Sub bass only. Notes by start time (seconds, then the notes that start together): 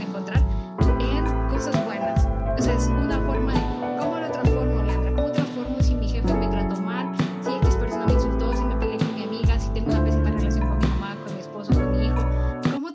0.36 G#1
0.82 A1
2.17 G1
2.65 B1
3.10 G#1
4.45 B1
5.64 A1
5.81 A1
6.28 F#1
7.63 G#1
8.09 A1
9.44 G1
9.92 D2
10.37 B1
11.73 B1